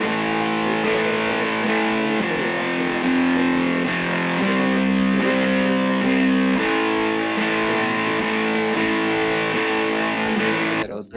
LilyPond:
\new Staff \with { instrumentName = "Distorted electric guitar" } { \clef bass \time 4/4 \key a \minor \tempo 4 = 110 <a, e a>4. <a, e a>4. <a, e a>4 | <f, c f>4. <f, c f>4. <f, c f>4 | <c g c'>4. <c g c'>4. <c g c'>4 | <a, e a>4. <a, e a>4. <a, e a>4 |
<a, e a>4. <a, e a>4. <a, e a>4 | }